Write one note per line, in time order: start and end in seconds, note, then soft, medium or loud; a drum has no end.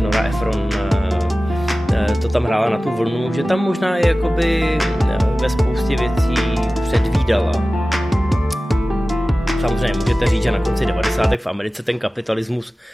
0.00 0.87 A1 loud
0.00 0.88 C3 medium
0.00 0.12 E3 medium
0.00 0.88 A3 medium
0.00 0.87 B3 medium
0.00 0.11 E4 medium
0.00 0.88 E5 medium
0.13 0.31 E3 medium
0.13 0.31 E4 medium
0.13 clap loud
0.13 closed hi-hat medium
0.33 0.51 F3 medium
0.33 0.51 F4 medium
0.52 0.89 E3 medium
0.52 0.89 E4 medium
0.52 closed hi-hat medium
0.71 clap medium
0.71 closed hi-hat medium
0.91 1.85 D2 loud
0.91 2.46 D3 medium
0.91 2.46 A3 medium
0.91 1.09 A3 medium
0.91 2.46 C4 medium
0.91 2.46 F4 medium
0.91 1.09 A4 medium
0.91 kick loud
0.91 closed hi-hat medium
1.11 1.29 F3 medium
1.11 1.28 F4 medium
1.11 closed hi-hat medium
1.21 closed hi-hat medium
1.30 1.48 G3 medium
1.30 1.48 G4 medium
1.30 closed hi-hat medium
1.50 1.87 F3 medium
1.50 1.86 F4 medium
1.69 clap loud
1.69 closed hi-hat medium
1.89 2.45 D2 loud
1.89 2.07 G3 medium
1.89 2.06 G4 medium
1.89 kick loud
1.89 closed hi-hat medium
2.08 2.26 A3 medium
2.08 2.26 A4 medium
2.08 closed hi-hat medium
2.15 closed hi-hat medium
2.21 closed hi-hat soft
2.47 4.02 E3 medium
2.47 4.02 G3 medium
2.47 2.65 A3 medium
2.47 4.02 B3 medium
2.47 4.02 G4 medium
2.47 2.65 A4 medium
2.67 2.85 G3 medium
2.67 2.84 G4 medium
2.86 3.04 F3 medium
2.86 3.04 F4 medium
3.06 3.24 E3 medium
3.06 3.23 E4 medium
3.25 3.43 E3 medium
3.25 3.43 E4 medium
3.45 4.00 G3 medium
3.45 4.00 G4 medium
4.03 4.97 A1 loud
4.03 7.12 C3 medium
4.03 8.67 A3 medium
4.03 4.21 A3 medium
4.03 7.12 B3 medium
4.03 4.42 A4 medium
4.03 4.21 A4 medium
4.03 7.12 E5 medium
4.03 kick loud
4.03 closed hi-hat medium
4.22 4.41 F3 medium
4.22 4.40 F4 medium
4.42 4.60 G3 medium
4.42 4.60 G4 medium
4.42 4.80 A4 medium
4.42 closed hi-hat medium
4.61 4.99 F3 medium
4.61 4.98 F4 medium
4.61 6.17 E5 medium
4.81 5.20 A4 medium
4.81 clap loud
4.81 closed hi-hat medium
5.00 5.19 A1 loud
5.00 5.19 G3 medium
5.00 5.18 G4 medium
5.00 6.46 A5 medium
5.00 kick loud
5.00 closed hi-hat medium
5.20 5.57 A1 loud
5.20 5.38 A3 medium
5.20 5.38 A4 medium
5.20 5.58 A4 medium
5.20 kick loud
5.20 closed hi-hat medium
5.39 6.74 B5 medium
5.39 closed hi-hat medium
5.59 6.15 A1 loud
5.59 5.77 A3 medium
5.59 5.97 A4 loud
5.59 5.77 A4 medium
5.59 kick loud
5.59 closed hi-hat medium
5.78 5.96 G3 medium
5.78 5.96 G4 medium
5.97 6.16 F3 medium
5.97 6.16 F4 medium
5.97 6.37 A4 medium
5.97 closed hi-hat medium
6.17 6.92 A1 loud
6.17 6.35 E3 medium
6.17 6.35 E4 medium
6.17 7.89 E5 medium
6.17 kick loud
6.37 6.55 E3 medium
6.37 6.54 E4 medium
6.37 6.75 A4 loud
6.37 clap loud
6.37 closed hi-hat medium
6.56 6.74 F3 medium
6.56 6.74 F4 medium
6.56 7.73 A5 medium
6.56 closed hi-hat medium
6.63 closed hi-hat medium
6.69 closed hi-hat soft
6.75 7.13 E3 medium
6.75 7.12 E4 medium
6.75 8.95 A4 medium
6.75 closed hi-hat medium
6.95 7.14 A1 loud
6.95 8.18 B5 medium
6.95 kick loud
6.95 clap medium
7.15 8.08 D2 loud
7.15 8.69 D3 medium
7.15 7.33 A3 medium
7.15 8.69 C4 medium
7.15 8.69 F4 medium
7.15 7.32 A4 medium
7.15 7.53 D5 loud
7.15 kick loud
7.15 closed hi-hat medium
7.34 7.52 F3 medium
7.34 7.52 F4 medium
7.53 7.72 G3 medium
7.53 7.71 G4 medium
7.53 7.93 D5 medium
7.53 closed hi-hat medium
7.73 8.10 F3 medium
7.73 8.10 F4 medium
7.73 9.18 A5 medium
7.93 8.31 D5 medium
7.93 clap loud
7.93 closed hi-hat medium
8.12 8.31 D2 loud
8.12 8.30 G3 medium
8.12 8.30 G4 medium
8.12 9.43 C6 medium
8.12 kick loud
8.12 closed hi-hat medium
8.32 8.50 D2 loud
8.32 8.50 A3 medium
8.32 8.49 A4 medium
8.32 10.16 D5 medium
8.32 kick loud
8.32 closed hi-hat medium
8.51 9.73 D6 medium
8.51 closed hi-hat medium
8.71 9.27 E1 loud
8.71 11.35 B2 medium
8.71 10.25 E3 medium
8.71 10.25 G3 medium
8.71 8.89 A3 medium
8.71 9.09 E4 medium
8.71 10.25 G4 medium
8.71 8.88 A4 medium
8.71 kick loud
8.71 closed hi-hat medium
8.90 9.08 G3 medium
8.90 9.08 G4 medium
9.09 9.28 F3 medium
9.09 9.48 E4 medium
9.09 9.27 F4 medium
9.09 closed hi-hat medium
9.29 10.04 E1 loud
9.29 9.47 E3 medium
9.29 9.47 E4 medium
9.29 10.84 E5 medium
9.29 kick loud
9.48 9.67 E3 medium
9.48 9.87 E4 medium
9.48 9.66 E4 medium
9.48 clap loud
9.48 closed hi-hat medium
9.68 10.23 G3 medium
9.68 10.23 G4 medium
9.68 11.23 G5 medium
9.68 closed hi-hat medium
9.87 11.35 E4 medium
9.87 closed hi-hat medium
9.94 closed hi-hat medium
10.01 closed hi-hat medium
10.06 10.26 E1 loud
10.06 11.35 B5 loud
10.06 kick loud
10.06 open hi-hat medium
10.26 11.20 A1 loud
10.26 11.35 C3 medium
10.26 11.35 A3 medium
10.26 10.45 A3 medium
10.26 10.65 A4 medium
10.26 10.44 A4 medium
10.26 11.20 B4 loud
10.26 11.35 E5 medium
10.26 kick loud
10.26 closed hi-hat medium
10.46 10.64 F3 medium
10.46 10.64 F4 medium
10.65 10.84 G3 medium
10.65 10.83 G4 medium
10.65 11.04 A4 medium
10.65 closed hi-hat medium
10.85 11.22 F3 medium
10.85 11.22 F4 medium
10.85 11.35 E5 medium
11.04 11.35 A4 medium
11.04 clap loud
11.04 closed hi-hat medium
11.24 11.35 A1 loud
11.24 11.35 G3 medium
11.24 11.35 G4 medium
11.24 11.35 E5 medium
11.24 11.35 A5 medium
11.24 kick loud
11.24 closed hi-hat medium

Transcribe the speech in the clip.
Nora Ephron eh, to tam hrála na tu vlnu, že tam možná i jakoby ve spoustě věcí předvídala, Samozřejmě můžete říct, že na konci 90. v Americe ten kapitalismus